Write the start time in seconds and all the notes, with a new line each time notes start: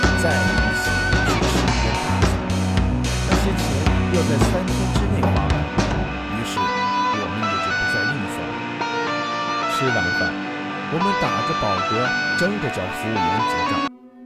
Already playing: F#5
0.03 F#2 B2 F#3 B3 D4 F#4, kick, snare
0.30 B2 F#3 B3 D4 F#4, open hi-hat
0.46 A1, snare
0.58 B2 F#3 B3 D4 F#4, kick
0.85 F#1 B2 F#3 B3 D4 F#4, open hi-hat
1.12 A1 B2 F#3 B3 D4 F#4, kick, snare
1.28 snare
1.41 B1 B2 F#3 B3 D4 F#4, snare
1.55 snare
1.68 B1 B2 F#3 B3, kick, crash
1.72 D4 F#4 B4
1.94 open hi-hat
2.09 F#2
2.22 kick, snare
2.49 F#2, open hi-hat
2.77 kick
2.92 B1
3.04 B3 D4 F#4 B4, open hi-hat
3.08 B2 F#3
3.32 A1 B2 F#3 B3 D4, kick, snare
3.36 F#4 B4
3.58 open hi-hat
3.73 F#2
3.86 F#2 B2 F#3 B3 D4, kick
3.91 F#4 B4
4.14 open hi-hat
4.27 A2
4.41 kick, snare
4.68 B1, open hi-hat
4.96 kick, high tom
5.08 F#2
5.23 B2 F#3 B3 D4 F#4 B4, mid tom
5.36 D2, kick
5.50 B2 F#3 B3 D4 F#4 B4, kick, mid tom
5.77 G#1, snare
5.91 floor tom
6.05 G2 D3 G3 B3 D4 G4
6.32 G3 B3 D4 G4
6.57 G2 D3 G3 B3 B4
6.62 D4 G4
6.74 G3 B3 D4 G4
6.87 G3 B3 D4 G4
7.01 G3 B3 D4 G4
7.13 D5
7.29 G3 B3 D4 G4
7.42 G3 B3 D4 G4 E5
7.56 G3 B3 D4 G4
7.68 G2 D3 G3 B3 D4 G4 F#5
7.96 G3 B3 D4 G4
8.10 G3 B3 D4 G4
8.22 A#2 D3 F3 A#3 D4 A#4
8.51 F3 A#3 D4 A#4
8.80 A#2 D3 F3 A#3 D4 A#4
8.94 F3 A#3 D4 A#4
9.07 F3 A#3 D4 A#4 D5
9.21 F3 A#3 D4 A#4
9.48 F3 A#3 D4 A#4
9.61 F3 A#3 D4 A#4 E5
9.74 F3 A#3 D4 A#4
9.87 A#2 D3 F3 A#3 D4 A#4 F#5
10.15 G2 D3 G3 B3 D4 G4
10.28 G3 B3 D4 G4
10.42 G2 D3 G3 B3 D4 G4
10.69 G3 B3 D4 G4
10.97 G2 D3 G3 B3 D4 G4
11.01 B4
11.11 G3 B3 D4 G4
11.23 G3 B3 D4 G4 D5
11.38 G3 B3 D4 G4
11.66 G3 B3 D4 G4
11.78 G3 B3 D4 G4 E5
11.93 G3 B3 D4 G4
12.05 G2 D3 G3 B3 D4 G4 F#5
12.33 G3 B3 D4 G4
12.48 G3 B3 D4 G4
12.62 D3 A3 D4 F#4
12.88 D3 A3 D4 F#4
13.16 D3 A3 D4 F#4 A4
13.31 A3 D4 F#4
13.39 B4
13.44 D3 A3 D4 F#4
13.58 A3 D4 F#4
13.66 C#4 C#5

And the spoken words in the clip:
再一起去吃一顿大餐，那些钱要在三天之内花完，于是。我们也就不再吝啬了。吃完饭，我们打着饱嗝，争着叫服务员结账。